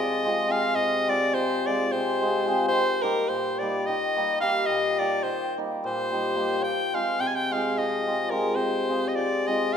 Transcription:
Already playing: C3 G#3 D#5
0.00 F3
0.24 G#3 C4 F4 G#4
0.49 G#3 C4 F4 G#4 F5
0.75 C3 D#5
1.08 G#3 C4 F4 G#4 D5
1.34 F3 C5
1.66 G#3 C4 F4 G#4 D5
1.92 C3 C5
2.21 G#3 C4 F4 G#4
2.45 G#3 C4 F4 G#4
2.68 D#3 C5
3.02 G3 A#3 D#4 G4 A#4
3.29 A#2 C5
3.59 G3 A#3 D#4 G4 D5
3.86 D#3 D#5
4.16 G3 A#3 D#4 G4
4.41 G3 A#3 D#4 G4 F5
4.66 A#2 D#5
4.99 G3 A#3 D#4 G4 D5
5.23 D#3 C5
5.57 G3 A#3 D#4 G4
5.84 A#2 C5
6.11 G3 A#3 D#4 G4
6.35 G3 A#3 D#4 G4
6.60 F3 G5
6.93 G#3 C4 F4 G#4 F5
7.20 C3 G5
7.27 G#5
7.35 G5
7.51 G#3 C4 F4 G#4 F5
7.78 F3 D#5
8.07 G#3 C4 F4 G#4
8.30 G#3 C4 F4 G#4 A#4
8.55 C3 C5
8.89 G#3 C4 F4 G#4
9.08 D#5
9.14 F3 D5
9.47 G#3 C4 F4 G#4 D#5
9.73 F5

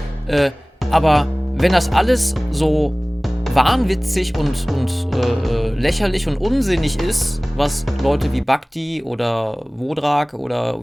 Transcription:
Already playing: D#1
0.05 cajon slap
0.10 cajon slap
0.15 cajon slap
0.27 cajon slap
0.37 cajon bass, cajon slap
0.82 C2, cajon bass
0.93 cajon slap
1.03 cajon slap
1.15 C2, cajon bass
1.25 cajon slap
1.47 cajon slap
1.59 C2, cajon bass
1.70 cajon slap
1.76 cajon slap
1.82 cajon slap
1.87 cajon slap
1.92 C2, cajon bass
2.14 cajon slap
2.36 A#1, cajon bass, cajon slap
2.44 cajon slap
2.51 cajon slap
2.58 cajon slap
2.66 cajon slap
2.73 cajon slap
2.80 cajon slap
2.92 cajon slap
3.02 cajon slap
3.24 A#1, cajon bass
3.46 cajon slap
3.68 A#1, cajon bass
3.74 cajon slap
3.80 cajon slap
3.85 cajon slap
3.90 cajon slap
4.13 cajon slap
4.35 F1, cajon bass
4.46 cajon slap
4.56 cajon slap
4.68 F2, cajon bass
4.78 cajon slap
5.00 cajon slap
5.12 F2, cajon bass
5.23 cajon slap
5.29 cajon slap
5.34 cajon slap
5.40 cajon slap
5.45 F1, cajon bass
5.67 cajon slap
5.89 D#1, cajon bass, cajon slap
5.96 cajon slap
6.04 cajon slap
6.11 cajon slap
6.18 cajon slap
6.26 cajon slap
6.33 cajon slap
6.45 cajon slap
6.55 G1, cajon slap
6.77 D#1, cajon bass, cajon slap
6.89 cajon slap
6.99 cajon slap
7.11 cajon slap
7.21 D#1, cajon bass
7.33 cajon slap
7.43 D#1, cajon bass
7.49 cajon slap
7.55 cajon slap
7.60 cajon slap
7.65 cajon slap
7.88 C2, cajon bass
7.99 cajon slap
8.09 cajon slap
8.21 C2, cajon bass
8.31 cajon slap

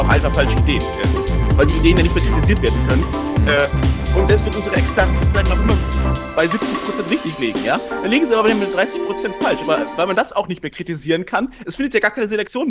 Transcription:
Already playing: A3 C4 E4 G4 A4 C5 G5 A5 C6
0.00 A1
0.11 kick, snare, open hi-hat, tambourine
0.23 tambourine
0.34 A1 A4, closed hi-hat, open hi-hat, tambourine
0.46 A3 C4 E4 G4 A4, tambourine
0.57 A#1, kick, closed hi-hat, tambourine
0.80 closed hi-hat, open hi-hat, tambourine
0.93 closed hi-hat, tambourine
1.04 kick, snare, closed hi-hat, tambourine
1.16 G4, tambourine, high woodblock
1.27 A1, closed hi-hat, open hi-hat, tambourine
1.38 tambourine
1.50 A1 D4 A5, kick, closed hi-hat, tambourine
1.63 G1 D4, kick, tambourine, high woodblock
1.73 E4, closed hi-hat, open hi-hat, tambourine
1.86 tambourine
1.97 A1, kick, snare, closed hi-hat, tambourine
2.09 snare, tambourine
2.20 closed hi-hat, open hi-hat, tambourine
2.33 A3 C4 E4 G4, tambourine
2.43 A#1, kick, closed hi-hat, tambourine
2.66 C2, closed hi-hat, open hi-hat, tambourine
2.80 tambourine
2.90 kick, snare, closed hi-hat, tambourine
3.02 tambourine, high woodblock
3.13 C4 D4 E4 G4, closed hi-hat, open hi-hat, tambourine
3.25 snare, tambourine
3.36 C2 E4 C5 E5 D6, kick, closed hi-hat, tambourine
3.42 D5
3.49 snare, tambourine, high woodblock
3.59 closed hi-hat, open hi-hat, tambourine
3.72 C2, tambourine
3.83 C6, kick, snare, open hi-hat, tambourine
3.96 tambourine
4.06 C2, closed hi-hat, open hi-hat, tambourine
4.19 C4 D4 E4 G4, tambourine
4.29 D2, kick, closed hi-hat, tambourine
4.52 closed hi-hat, open hi-hat, tambourine
4.65 closed hi-hat, tambourine
4.75 kick, snare, closed hi-hat, tambourine
4.88 tambourine, high woodblock
4.99 C2, closed hi-hat, open hi-hat, tambourine
5.11 tambourine
5.22 C2 E6, kick, closed hi-hat, tambourine
5.35 A#1, kick, tambourine, high woodblock
5.46 snare, open hi-hat, tambourine
5.58 tambourine
5.69 C2, kick, snare, closed hi-hat, tambourine
5.81 tambourine
5.92 closed hi-hat, open hi-hat, tambourine
6.05 C4 D4 E4 G4, tambourine
6.15 closed hi-hat, tambourine
6.28 tambourine
6.39 snare, open hi-hat, tambourine
6.51 snare, open hi-hat, tambourine, high woodblock
6.62 snare, open hi-hat, tambourine
6.74 tambourine, high woodblock
6.85 closed hi-hat, open hi-hat, tambourine
6.98 tambourine
7.08 A#3 G4 D5, tambourine, crash
7.21 tambourine
7.32 tambourine
7.38 A#5
7.44 tambourine
7.55 snare, tambourine
7.67 tambourine
7.78 A#4, tambourine
7.91 A#3 D4 G4 A#4, tambourine
8.01 tambourine
8.25 tambourine
8.38 tambourine
8.48 snare, tambourine
8.60 G4, tambourine
8.71 tambourine
8.84 tambourine
8.94 F4, tambourine
9.07 tambourine
9.18 tambourine
9.30 tambourine
9.41 snare, tambourine
9.53 tambourine
9.64 D4, tambourine
9.77 A#3 D4 G4 A#4, tambourine
9.87 tambourine
10.11 tambourine

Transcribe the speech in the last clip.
auch einfach falsche Ideen äh, durchgesetzt, weil die Ideen ja nicht mehr kritisiert werden können. Mhm. Äh, und selbst wenn unsere Experten sozusagen noch immer bei 70% richtig legen, ja? Dann legen sie aber mit 30% falsch. Aber weil man das auch nicht mehr kritisieren kann, es findet ja gar keine Selektion